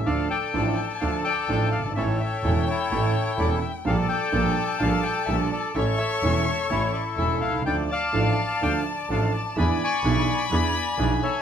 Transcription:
0.06 double bass D2, grand piano D2 D3 F3 A3 D4 A4, bandoneon D4 F4 A4 D5 F5, violin A5
0.30 bandoneon D5 G5
0.54 grand piano A1 A2 F3 A3 D4 A4, double bass A1, bandoneon D4 F4 A4
1.00 grand piano D2 D3 F3 A3 D4 A4, double bass D2, bandoneon D4 F4 A4 D5 F5
1.24 bandoneon D5 G5
1.48 double bass A1, grand piano A1 A2 F3 A3 D4 A4, bandoneon D4 F4 A4
1.72 double bass G1, bandoneon F5
1.79 grand piano F#1
1.85 grand piano G1
1.89 grand piano G#1
1.95 double bass A1, grand piano A1 A2 E3 A3 C#4 A4, bandoneon C#4 E4 A4 C#5 E5, violin G5
2.20 bandoneon A4 C#5 E5
2.44 double bass E1, grand piano E1 E2 E3 A3 C#4 A4, bandoneon C#4 E4 A4
2.67 bandoneon E4 A4 C#5
2.91 double bass A1, grand piano A1 A2 E3 A3 C#4 A4, bandoneon C#4 E4 A4
3.38 double bass E1, grand piano E1 E2 E3 A3 C#4 A4, bandoneon C#4 E4 A4 D5
3.61 bandoneon E5
3.85 grand piano A#1 A#2 G3 A#3 D4 A4, double bass A#1, bandoneon A#3 G4 A4 F5, violin A5
3.89 bandoneon A4 D5
4.09 bandoneon D5 G5
4.32 grand piano A#1 A#2 G3 A#3 D4 A4, double bass A#1, bandoneon A#3 G4 A4
4.79 grand piano A#1 A#2 G3 A#3 D4 A4, double bass A#1, bandoneon A#3 G4 A4 D5 F5
5.03 bandoneon G5
5.25 double bass A#1, grand piano A#1 A#2 G3 A#3 D4 A4, bandoneon A#3 G4 A4 E5
5.52 bandoneon D5
5.74 double bass A1, grand piano A1 A2 E3 A3 C#4 A4, bandoneon C#4 E4 A4 C#5 E5, violin C#6
5.98 bandoneon A4 C#5 E5
6.23 double bass E1, grand piano E1 E2 E3 A3 C#4 A4, bandoneon C#4 E4 A4
6.69 double bass A1, grand piano A1 A2 E3 A3 C#4 A4, bandoneon C#4 E4 A4 C#5
6.93 bandoneon D5
7.17 double bass E1, grand piano E1 E2 E3 A3 C#4 A4, bandoneon C#4 E4 A4 E5
7.41 double bass C2, bandoneon F5
7.49 grand piano B1
7.55 grand piano C2
7.62 grand piano C#2, violin A5
7.66 double bass D2, grand piano D2 D3 F3 A3 D4 A4, bandoneon D4 F4 A4 D5 G5
7.91 bandoneon D5 F5 A5
8.12 grand piano A1 A2 F3 A3 D4 A4, double bass A1, bandoneon D4 F4 A4
8.61 double bass D2, grand piano D2 D3 F3 A3 D4 A4, bandoneon D4 F4 A4 D5 G5
9.09 double bass A1, grand piano A1 A2 F3 A3 D4 A4, bandoneon D4 F4 A4 F5
9.37 bandoneon A5
9.55 double bass E2, grand piano E2 E3 B3 D4 G#4, bandoneon D4 E4 G#4 D5 G#5, violin B5
9.59 bandoneon B5
9.84 bandoneon G#5 C#6
10.03 double bass B1, grand piano B1 B2 E3 B3 D4 G#4, bandoneon D4 E4 G#4
10.50 double bass E2, grand piano E2 E3 B3 D4 G#4, bandoneon D4 E4 G#4 D5 G#5
10.54 bandoneon B5
10.98 double bass B1, grand piano B1 B2 E3 B3 D4 G#4, bandoneon D4 E4 G#4 D5
11.23 bandoneon A4 C#5 E5

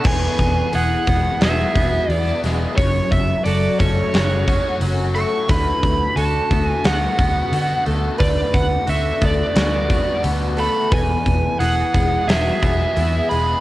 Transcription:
0.04 fingered electric bass E1, overdriven electric guitar E2, clean electric guitar E2, twelve-string acoustic guitar B4, lead electric guitar G#5, kick, crash
0.38 fingered electric bass E1, kick, open hi-hat
0.73 fingered electric bass E1, overdriven electric guitar E3, twelve-string acoustic guitar G#4, clean electric guitar G#4, lead electric guitar F#5, open hi-hat
1.07 fingered electric bass E1, overdriven electric guitar G#3, clean electric guitar B3, twelve-string acoustic guitar G#4, kick, open hi-hat
1.41 fingered electric bass E1, overdriven electric guitar B3, twelve-string acoustic guitar F#4, clean electric guitar G#4, lead electric guitar E5, snare, open hi-hat
1.75 fingered electric bass E1, clean electric guitar B3, overdriven electric guitar E4, kick, open hi-hat
2.09 fingered electric bass E2, clean electric guitar E3, overdriven electric guitar B3, twelve-string acoustic guitar E4, lead electric guitar D5, open hi-hat
2.44 fingered electric bass E1, overdriven electric guitar G#3, clean electric guitar G#3, twelve-string acoustic guitar G#4, snare, open hi-hat
2.76 fingered electric bass F#1, overdriven electric guitar F#2, clean electric guitar F#2, lead electric guitar C#5, twelve-string acoustic guitar C#5, kick, open hi-hat
3.12 fingered electric bass F#1, lead electric guitar E5, kick, open hi-hat
3.44 fingered electric bass F#1, overdriven electric guitar F#3, clean electric guitar F#4, twelve-string acoustic guitar A4, lead electric guitar D5, open hi-hat
3.79 fingered electric bass F#1, overdriven electric guitar A3, clean electric guitar C#4, twelve-string acoustic guitar A4, lead electric guitar C#5, kick, open hi-hat
4.13 fingered electric bass F#1, overdriven electric guitar C#4, clean electric guitar F#4, twelve-string acoustic guitar G#4, snare, open hi-hat
4.48 clean electric guitar C#4, overdriven electric guitar F#4, kick, open hi-hat
4.80 fingered electric bass F#1, clean electric guitar F#3, overdriven electric guitar C#4, twelve-string acoustic guitar F#4, open hi-hat
5.15 overdriven electric guitar A3, clean electric guitar A3, twelve-string acoustic guitar A4, lead electric guitar C#6, open hi-hat
5.48 fingered electric bass D2, overdriven electric guitar D3, clean electric guitar D3, twelve-string acoustic guitar B4, lead electric guitar B5, kick, open hi-hat
5.83 fingered electric bass D2, kick, open hi-hat
6.16 fingered electric bass D2, overdriven electric guitar D3, clean electric guitar F#4, twelve-string acoustic guitar A4, lead electric guitar A5, open hi-hat
6.51 fingered electric bass D2, overdriven electric guitar A3, clean electric guitar B3, twelve-string acoustic guitar A4, kick, open hi-hat
6.65 lead electric guitar G#5
6.84 fingered electric bass D2, overdriven electric guitar B3, clean electric guitar F#4, twelve-string acoustic guitar G#4, lead electric guitar F#5, snare, open hi-hat
7.18 fingered electric bass D2, clean electric guitar B3, overdriven electric guitar F#4, kick, open hi-hat
7.52 fingered electric bass D3, clean electric guitar D3, overdriven electric guitar B3, twelve-string acoustic guitar F#4, open hi-hat
7.86 fingered electric bass D2, clean electric guitar A3, overdriven electric guitar A3, twelve-string acoustic guitar A4, open hi-hat
8.18 fingered electric bass D2, clean electric guitar D3, overdriven electric guitar D3, twelve-string acoustic guitar B4, lead electric guitar D5, kick, open hi-hat
8.54 fingered electric bass D2, lead electric guitar F#5, kick, open hi-hat
8.87 fingered electric bass D2, overdriven electric guitar D3, clean electric guitar F#4, twelve-string acoustic guitar A4, lead electric guitar E5, open hi-hat
9.21 fingered electric bass D2, overdriven electric guitar A3, clean electric guitar B3, twelve-string acoustic guitar A4, kick, open hi-hat
9.25 lead electric guitar D5
9.55 fingered electric bass D2, overdriven electric guitar B3, clean electric guitar F#4, twelve-string acoustic guitar G#4, snare, open hi-hat
9.88 clean electric guitar B3, overdriven electric guitar F#4, kick, open hi-hat
10.23 fingered electric bass D2, clean electric guitar D3, overdriven electric guitar B3, twelve-string acoustic guitar F#4, open hi-hat
10.57 clean electric guitar A3, overdriven electric guitar A3, twelve-string acoustic guitar A4, lead electric guitar B5, open hi-hat
10.92 fingered electric bass E1, overdriven electric guitar E2, clean electric guitar E2, twelve-string acoustic guitar B4, lead electric guitar G#5, kick, open hi-hat
11.26 fingered electric bass E1, kick, open hi-hat
11.59 fingered electric bass E1, overdriven electric guitar E3, clean electric guitar G#4, twelve-string acoustic guitar G#4, lead electric guitar F#5, open hi-hat
11.93 fingered electric bass E1, overdriven electric guitar G#3, clean electric guitar B3, twelve-string acoustic guitar G#4, kick, open hi-hat
12.28 fingered electric bass E1, overdriven electric guitar B3, twelve-string acoustic guitar F#4, clean electric guitar G#4, lead electric guitar E5, snare, open hi-hat
12.62 fingered electric bass E1, clean electric guitar B3, overdriven electric guitar G#4, kick, open hi-hat
12.96 fingered electric bass E2, clean electric guitar E3, overdriven electric guitar B3, twelve-string acoustic guitar E4, open hi-hat
13.29 fingered electric bass E1, clean electric guitar G#3, overdriven electric guitar G#3, twelve-string acoustic guitar G#4, lead electric guitar B5, open hi-hat

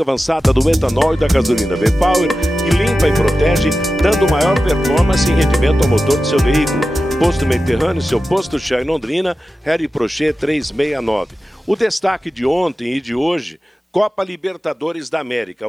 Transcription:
0.45 upright bass G1, ambient pad F3 D4 G4 B4, synth texture D5, kick, open hi-hat, djembe slap, shaker
0.60 open hi-hat
0.73 djembe tone, djembe bass, shaker
0.89 shaker
1.02 cross-stick, open hi-hat, shaker
1.29 upright bass D2, djembe slap, shaker
1.45 open hi-hat, shaker
1.58 open hi-hat, djembe tone, shaker
1.85 kick, djembe slap, djembe tone, shaker
2.02 shaker
2.15 open hi-hat, shaker
2.30 cross-stick, open hi-hat
2.42 djembe bass, shaker
2.58 djembe tone, shaker
2.71 upright bass G1, harp G3, kick, open hi-hat, djembe slap, shaker
2.87 harp G3, open hi-hat
2.99 harp G3, djembe tone, djembe bass, shaker
3.15 harp D3, shaker
3.28 cross-stick, open hi-hat, shaker
3.55 upright bass D2, djembe slap, shaker
3.72 open hi-hat, shaker
3.84 open hi-hat, shaker
3.99 djembe slap, djembe bass
4.13 harp G3, djembe tone, shaker
4.28 harp D3, djembe bass, shaker
4.41 harp B3, open hi-hat, djembe tone, shaker
4.56 harp G4, kick, cross-stick, open hi-hat
4.68 djembe tone, shaker
4.85 harp B3, djembe slap, shaker
4.97 upright bass C2, harp G3, ambient pad D#4 C5, kick, open hi-hat, djembe slap, shaker
5.13 harp G3, open hi-hat
5.25 harp G3, djembe tone, djembe bass, shaker
5.41 harp D3, shaker
5.54 cross-stick, open hi-hat, shaker
5.82 upright bass G1, djembe slap, shaker
5.98 open hi-hat, shaker
6.10 open hi-hat, djembe tone, shaker
6.38 harp G3, kick, djembe slap, djembe tone, shaker
6.54 harp D3, shaker
6.67 harp B3, open hi-hat, shaker
6.82 harp G4, cross-stick, open hi-hat
6.96 djembe bass, shaker
7.11 harp C4, djembe tone, shaker
7.23 upright bass F2, ambient pad F3 C5 F5, harp G3, kick, open hi-hat, djembe slap, shaker
7.39 harp G3, open hi-hat
7.52 harp G3, djembe tone, djembe bass, shaker
7.67 harp D3, kick, shaker
7.80 cross-stick, open hi-hat, shaker
8.09 upright bass C2, djembe slap, shaker
8.24 open hi-hat, shaker
8.37 open hi-hat, shaker
8.52 open hi-hat, djembe slap, djembe bass
8.65 upright bass B2, harp G3, djembe tone, shaker
8.81 harp D3, djembe bass, shaker
8.93 harp B3, open hi-hat, djembe tone, shaker
9.09 harp G4, kick, cross-stick, open hi-hat
9.21 djembe tone, shaker
9.37 harp C4, djembe slap, shaker

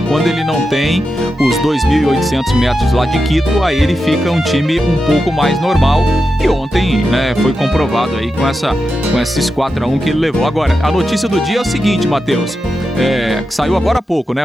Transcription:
Already playing: upright bass A#1
0.06 steel-string acoustic guitar D4 F4 A#4, violin D#5
0.19 steel-string acoustic guitar F3 G#3 D4 F4 A#4, violin F5
0.39 violin G5
0.53 steel-string acoustic guitar F3 G#3 D4 F4 A#4, violin G#5
0.72 violin D5
0.83 upright bass F1, steel-string acoustic guitar F3 G#3 D4 F4 A#4
1.05 steel-string acoustic guitar D4 F4 A#4
1.17 steel-string acoustic guitar F3 G#3 D4 F4 A#4
1.39 violin C6
1.50 steel-string acoustic guitar F3 G#3 D4 F4 A#4, violin A#5
1.72 violin A5
1.82 upright bass D2, steel-string acoustic guitar D3 F3 C4 D4 A4
1.86 violin G#5
2.02 steel-string acoustic guitar C4 D4 A4, violin G5
2.16 steel-string acoustic guitar D3 F3 C4 D4 A4, violin A5
2.37 violin A#5
2.47 upright bass G1, steel-string acoustic guitar D3 F3 B3 D4 G4, violin B5
2.70 violin G#5
2.80 upright bass C2, steel-string acoustic guitar C3 G3 A#3 D#4 G4, violin G5
3.00 steel-string acoustic guitar A#3 D#4 G4, violin G#5
3.13 steel-string acoustic guitar C3 G3 A#3 D#4 G4, violin F5
3.35 violin D5
3.46 steel-string acoustic guitar C3 G3 A#3 D#4 G4, violin D#5
3.67 violin D5
3.78 upright bass F2, steel-string acoustic guitar F3 C4 D#4 A4, violin C5
4.00 steel-string acoustic guitar C4 D#4 A4, violin D#5
4.12 steel-string acoustic guitar F3 C4 D#4 A4, violin D5
4.33 violin F5
4.44 steel-string acoustic guitar F3 C4 D#4 A4, violin D#5
4.66 violin C5
4.77 upright bass A#1, steel-string acoustic guitar F3 G#3 D4 F4 A#4, violin D5
4.96 steel-string acoustic guitar D4 F4 A#4, violin D#5
5.09 steel-string acoustic guitar F3 G#3 D4 F4 A#4, violin F5
5.30 violin G5
5.42 steel-string acoustic guitar F3 G#3 D4 F4 A#4, violin G#5
5.63 violin G5
5.74 upright bass F1, steel-string acoustic guitar F3 C4 D#4 A4, violin A5
5.95 steel-string acoustic guitar C4 D#4 A4
6.07 steel-string acoustic guitar F3 C4 D#4 A4
6.39 steel-string acoustic guitar F3 C4 D#4 A4
6.71 upright bass A#1, steel-string acoustic guitar F3 G#3 D4 F4 A#4, violin G#5
6.90 steel-string acoustic guitar G#3 D4 F4 A#4, violin F5
7.03 steel-string acoustic guitar F3 G#3 D4 F4 A#4, violin D5
7.35 steel-string acoustic guitar F3 G#3 D4 F4 A#4, violin F5
7.55 steel-string acoustic guitar G3, violin D#5
7.71 upright bass D#2, steel-string acoustic guitar D#3 A#3 C#4 G4 A#4
7.89 steel-string acoustic guitar G3 C#4 G4 A#4, violin C#5
8.05 steel-string acoustic guitar D#3 A#3 C#4 G4 A#4
8.34 steel-string acoustic guitar D#3 A#3 C#4 A#4, violin C5
8.38 steel-string acoustic guitar G4
8.55 steel-string acoustic guitar D3, violin A#4
8.70 upright bass A#1, steel-string acoustic guitar F3 G#3 D4 F4 A#4
8.88 steel-string acoustic guitar D#3 D4 F4 A#4, violin C5
9.03 steel-string acoustic guitar F3 G#3 D4 F4 A#4, violin D5
9.36 steel-string acoustic guitar F3 G#3 D4 F4 A#4
9.68 upright bass F1, steel-string acoustic guitar F3 G#3 C4 D#4 F4 G#4 C5
9.88 steel-string acoustic guitar C4 D#4 G#4
10.00 steel-string acoustic guitar F3 G#3 C4 D#4 F4 G#4 C5
10.34 upright bass A#1, steel-string acoustic guitar F3 G#3 D4 F4 A#4
10.65 upright bass D#2, steel-string acoustic guitar D#3 A#3 C#4 G4 A#4, violin A#5
10.85 steel-string acoustic guitar A#3 C#4 G4 A#4
10.89 violin G5
10.99 steel-string acoustic guitar D#3 G3 A#3 C#4 G4 A#4, violin D#5
11.30 steel-string acoustic guitar D#3 A#3 C#4 G4 A#4, violin G5
11.50 steel-string acoustic guitar G#3, violin F5
11.64 upright bass A#1, steel-string acoustic guitar F3 G#3 D4 F4 A#4
11.82 steel-string acoustic guitar G#3 F4 A#4, violin D#5
11.86 steel-string acoustic guitar D4
11.98 steel-string acoustic guitar F3 G#3 D4 F4 A#4
12.28 steel-string acoustic guitar F3 G#3 D4 F4 A#4, violin D5
12.48 steel-string acoustic guitar F3, violin C5
12.64 upright bass F1, steel-string acoustic guitar F3 G#3 D4 F4 A#4
12.80 steel-string acoustic guitar F3 A#4
12.85 steel-string acoustic guitar D4 F4, violin D5
12.95 steel-string acoustic guitar F3 G#3 D4 F4 A#4, violin F5
13.30 steel-string acoustic guitar F3 G#3 D4 F4 A#4
13.61 upright bass D2, steel-string acoustic guitar D3 F3 C4 D4 A4
13.81 steel-string acoustic guitar C4 D4 A4
13.94 steel-string acoustic guitar D3

